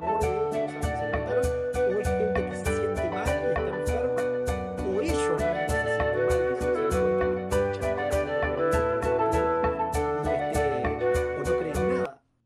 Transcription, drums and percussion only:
0.21 bombo low, shaker
0.52 shaker
0.82 bombo low, shaker
1.14 bombo rim, bombo low
1.43 bombo low, shaker
1.74 bombo low, shaker
2.04 bombo low, shaker
2.35 bombo rim, bombo low
2.65 bombo low, shaker
2.96 bombo low, shaker
3.26 bombo low, shaker
3.56 bombo rim, bombo low
3.86 bombo low, shaker
4.18 bombo rim, shaker
4.47 bombo low, shaker
4.78 bombo low, shaker
5.08 bombo low, shaker
5.39 bombo low, shaker
5.69 bombo low, shaker
6.00 bombo rim, bombo low
6.29 bombo low, shaker
6.61 bombo low, shaker
6.91 bombo low, shaker
7.21 bombo rim, bombo low
7.52 bombo low, shaker
7.82 bombo low, shaker
8.12 bombo low, shaker
8.43 bombo rim, bombo low
8.72 bombo low, shaker
9.02 bombo rim, bombo low, shaker
9.32 bombo low, shaker
9.64 bombo rim, bombo low
9.94 bombo low, shaker
10.24 bombo low, shaker
10.54 bombo low, shaker
10.85 bombo rim, bombo low
11.14 bombo low, shaker
11.45 bombo low, shaker
11.75 bombo low, shaker

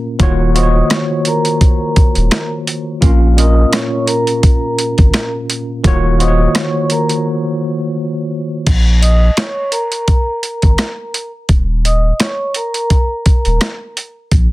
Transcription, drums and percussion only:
0.20 kick, closed hi-hat
0.56 closed hi-hat
0.90 cross-stick, snare, closed hi-hat
1.25 closed hi-hat
1.45 closed hi-hat
1.61 kick, closed hi-hat
1.96 kick, closed hi-hat
2.15 closed hi-hat
2.31 cross-stick, snare, closed hi-hat
2.67 closed hi-hat
3.02 kick, closed hi-hat
3.38 closed hi-hat
3.73 cross-stick, snare, closed hi-hat
4.07 closed hi-hat
4.27 closed hi-hat
4.43 kick, closed hi-hat
4.79 closed hi-hat
4.98 kick, closed hi-hat
5.14 cross-stick, snare, closed hi-hat
5.50 closed hi-hat
5.84 kick, closed hi-hat
6.20 closed hi-hat
6.55 cross-stick, snare, closed hi-hat
6.90 closed hi-hat
7.09 closed hi-hat
8.67 kick, closed hi-hat, crash
9.03 closed hi-hat
9.37 cross-stick, snare, closed hi-hat
9.72 closed hi-hat
9.92 closed hi-hat
10.08 kick, closed hi-hat
10.43 closed hi-hat
10.62 kick, closed hi-hat
10.78 cross-stick, snare, closed hi-hat
11.14 closed hi-hat
11.49 kick, closed hi-hat
11.85 closed hi-hat
12.20 cross-stick, snare, closed hi-hat
12.54 closed hi-hat
12.74 closed hi-hat
12.90 kick, closed hi-hat
13.26 kick, closed hi-hat
13.45 closed hi-hat
13.61 cross-stick, snare, closed hi-hat
13.97 closed hi-hat
14.32 kick, closed hi-hat

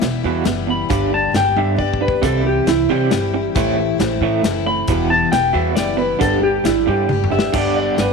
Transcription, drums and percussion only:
0.01 snare, closed hi-hat
0.45 snare, closed hi-hat
0.90 kick, closed hi-hat
1.34 snare, closed hi-hat
1.79 kick
1.94 kick
2.08 kick
2.23 kick, closed hi-hat
2.67 snare, closed hi-hat
3.11 snare, closed hi-hat
3.56 kick, closed hi-hat
4.00 snare, closed hi-hat
4.44 snare, closed hi-hat
4.88 kick, closed hi-hat
5.33 snare, closed hi-hat
5.77 snare, closed hi-hat
6.21 kick, closed hi-hat
6.65 snare, closed hi-hat
7.09 high tom
7.24 mid tom
7.39 snare
7.54 kick, crash
7.98 snare, closed hi-hat

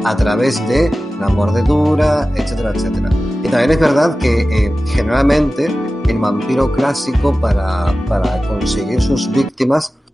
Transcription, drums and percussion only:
0.01 closed hi-hat
0.19 kick, closed hi-hat
0.39 closed hi-hat
0.56 closed hi-hat
0.75 closed hi-hat
0.92 snare, closed hi-hat
1.11 closed hi-hat
1.28 kick, closed hi-hat
1.48 closed hi-hat
1.66 kick, closed hi-hat
1.85 snare, closed hi-hat
2.02 kick, closed hi-hat
2.22 closed hi-hat
2.39 snare, closed hi-hat
2.57 closed hi-hat
2.75 closed hi-hat
2.94 closed hi-hat
3.11 kick, closed hi-hat, crash
3.31 closed hi-hat
3.48 closed hi-hat
3.68 closed hi-hat
3.85 snare, closed hi-hat
4.04 closed hi-hat
4.22 closed hi-hat
4.41 closed hi-hat
4.58 kick, closed hi-hat
4.78 closed hi-hat
4.94 kick, closed hi-hat
5.15 closed hi-hat
5.32 snare, closed hi-hat
5.52 closed hi-hat
5.69 closed hi-hat
5.88 closed hi-hat
6.05 kick, closed hi-hat
6.24 closed hi-hat
6.42 closed hi-hat
6.61 closed hi-hat
6.78 snare, closed hi-hat
6.97 closed hi-hat
7.15 kick, snare, closed hi-hat
7.34 closed hi-hat
7.51 kick, closed hi-hat
7.70 closed hi-hat
7.87 kick, closed hi-hat
8.07 closed hi-hat
8.24 snare, closed hi-hat
8.43 closed hi-hat
8.61 closed hi-hat
8.80 closed hi-hat
8.98 kick, closed hi-hat
9.17 closed hi-hat
9.34 closed hi-hat

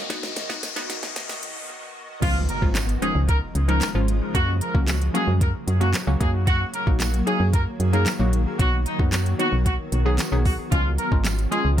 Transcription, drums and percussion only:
0.10 kick, snare, closed hi-hat
0.23 snare
0.36 snare, closed hi-hat
0.50 kick, snare
0.63 snare, closed hi-hat, tambourine
0.76 snare, closed hi-hat
0.90 snare, closed hi-hat
1.03 snare
1.16 snare, closed hi-hat
1.29 snare
1.43 closed hi-hat
2.22 kick, closed hi-hat, crash
2.49 closed hi-hat
2.62 kick
2.75 snare, clap, closed hi-hat, tambourine
2.89 closed hi-hat
3.02 closed hi-hat
3.29 kick, closed hi-hat
3.55 closed hi-hat
3.69 closed hi-hat
3.81 snare, clap, closed hi-hat, tambourine
4.08 closed hi-hat
4.35 kick, closed hi-hat
4.61 closed hi-hat
4.75 kick
4.87 snare, clap, closed hi-hat, tambourine
5.02 closed hi-hat
5.15 closed hi-hat
5.41 kick, closed hi-hat
5.68 closed hi-hat
5.81 closed hi-hat
5.93 snare, clap, closed hi-hat, tambourine
6.21 kick, closed hi-hat
6.47 kick, closed hi-hat
6.74 closed hi-hat
6.87 kick
7.00 snare, clap, closed hi-hat, tambourine
7.14 closed hi-hat
7.27 closed hi-hat
7.53 kick, closed hi-hat
7.80 closed hi-hat
7.93 closed hi-hat
8.06 snare, clap, closed hi-hat, tambourine
8.33 closed hi-hat
8.59 kick, closed hi-hat
8.86 closed hi-hat
8.99 kick
9.12 snare, clap, closed hi-hat, tambourine
9.26 closed hi-hat
9.40 closed hi-hat
9.66 kick, closed hi-hat
9.92 closed hi-hat
10.18 snare, clap, closed hi-hat, tambourine
10.45 kick, open hi-hat
10.72 kick, closed hi-hat
10.98 closed hi-hat
11.12 kick
11.24 snare, clap, closed hi-hat, tambourine
11.39 closed hi-hat
11.52 closed hi-hat

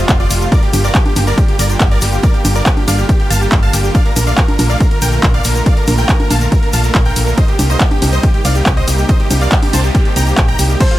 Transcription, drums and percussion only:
0.09 kick, clap, closed hi-hat, ride, shaker
0.20 closed hi-hat
0.30 open hi-hat, ride, shaker
0.41 closed hi-hat, shaker
0.52 kick, closed hi-hat, ride, shaker
0.63 closed hi-hat
0.73 open hi-hat, ride, high conga, shaker
0.84 closed hi-hat, shaker
0.95 kick, clap, closed hi-hat, ride, shaker
1.06 closed hi-hat, high conga
1.16 open hi-hat, ride, high conga, shaker
1.27 closed hi-hat, shaker
1.38 kick, closed hi-hat, ride, shaker
1.48 closed hi-hat
1.59 open hi-hat, ride, shaker
1.70 closed hi-hat, shaker
1.80 kick, clap, closed hi-hat, ride, shaker
1.91 closed hi-hat
2.01 open hi-hat, ride, shaker
2.13 closed hi-hat, shaker
2.23 kick, closed hi-hat, ride, shaker
2.34 closed hi-hat
2.45 open hi-hat, ride, high conga, shaker
2.55 closed hi-hat, shaker
2.66 kick, clap, closed hi-hat, ride, shaker
2.77 closed hi-hat, high conga
2.88 open hi-hat, ride, high conga, shaker
2.98 closed hi-hat, shaker
3.09 kick, closed hi-hat, ride, shaker
3.20 closed hi-hat
3.31 open hi-hat, ride, shaker
3.41 closed hi-hat, shaker
3.52 kick, clap, closed hi-hat, ride, shaker
3.63 closed hi-hat
3.73 open hi-hat, ride, shaker
3.84 closed hi-hat, shaker
3.95 kick, closed hi-hat, ride, shaker
4.06 closed hi-hat
4.16 open hi-hat, ride, high conga, shaker
4.27 closed hi-hat, shaker
4.37 kick, clap, closed hi-hat, ride, shaker
4.48 closed hi-hat, high conga
4.59 open hi-hat, ride, high conga, shaker
4.70 closed hi-hat, shaker
4.80 kick, closed hi-hat, ride, shaker
4.91 closed hi-hat
5.02 open hi-hat, ride, shaker
5.12 closed hi-hat, shaker
5.23 kick, clap, closed hi-hat, ride, shaker
5.34 closed hi-hat
5.44 open hi-hat, ride, shaker
5.55 closed hi-hat, shaker
5.66 kick, closed hi-hat, ride, shaker
5.77 closed hi-hat
5.87 open hi-hat, ride, high conga, shaker
5.98 closed hi-hat, shaker
6.09 kick, clap, closed hi-hat, ride, shaker
6.20 closed hi-hat, high conga
6.30 open hi-hat, ride, high conga, shaker
6.41 closed hi-hat, shaker
6.52 kick, closed hi-hat, ride, shaker
6.63 closed hi-hat
6.73 open hi-hat, ride, shaker
6.84 closed hi-hat, shaker
6.95 kick, clap, closed hi-hat, ride, shaker
7.05 closed hi-hat
7.16 open hi-hat, ride, shaker
7.27 closed hi-hat, shaker
7.37 kick, closed hi-hat, ride, shaker
7.48 closed hi-hat
7.59 open hi-hat, ride, high conga, shaker
7.70 closed hi-hat, shaker
7.80 kick, clap, closed hi-hat, ride, shaker
7.91 closed hi-hat, high conga
8.02 open hi-hat, ride, high conga, shaker
8.13 closed hi-hat, shaker
8.23 kick, closed hi-hat, ride, shaker
8.34 closed hi-hat
8.45 open hi-hat, ride, shaker
8.55 closed hi-hat, shaker
8.66 kick, clap, closed hi-hat, ride, shaker
8.77 closed hi-hat
8.88 open hi-hat, ride, shaker
8.98 closed hi-hat, shaker
9.09 kick, closed hi-hat, ride, shaker
9.20 closed hi-hat
9.30 open hi-hat, ride, high conga, shaker
9.41 closed hi-hat, shaker
9.52 kick, clap, closed hi-hat, ride, shaker
9.63 open hi-hat, high conga
9.73 open hi-hat, ride, high conga, shaker
9.84 closed hi-hat, shaker
9.95 kick, closed hi-hat, ride, shaker
10.05 closed hi-hat
10.16 open hi-hat, ride, shaker
10.27 closed hi-hat, shaker
10.37 kick, clap, closed hi-hat, ride, shaker
10.48 closed hi-hat
10.59 open hi-hat, ride, shaker
10.69 closed hi-hat, shaker
10.80 kick, closed hi-hat, crash, ride, shaker
10.91 closed hi-hat

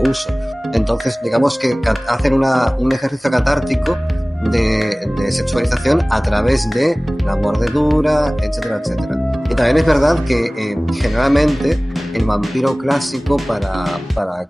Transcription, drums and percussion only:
0.05 finger snap
0.29 kick
0.77 kick
1.00 finger snap
1.83 kick
1.96 finger snap
2.19 kick
2.67 kick
2.91 finger snap
3.38 kick
3.74 kick
3.86 finger snap
4.10 kick
4.58 kick
4.81 finger snap
5.64 kick
5.77 finger snap
6.00 kick
6.25 kick
6.48 kick
6.72 finger snap
7.20 kick
7.55 kick
7.67 finger snap
7.91 kick
8.39 kick
8.62 finger snap
9.45 kick
9.58 finger snap
9.81 kick
11.00 kick, snare, closed hi-hat, crash
11.24 closed hi-hat
11.36 kick
11.48 snare, closed hi-hat
11.72 kick, closed hi-hat
11.96 snare, closed hi-hat
12.20 kick, closed hi-hat
12.43 snare, closed hi-hat
12.67 closed hi-hat
12.91 snare, closed hi-hat
13.15 closed hi-hat
13.26 kick
13.38 snare, closed hi-hat
13.62 kick, closed hi-hat
13.86 snare, closed hi-hat
14.10 kick, closed hi-hat

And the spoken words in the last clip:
uso. Entonces, digamos que hacen una, un ejercicio catártico de, de sexualización a través de la mordedura, etcétera, etcétera. Y también es verdad que eh, generalmente el vampiro clásico para, para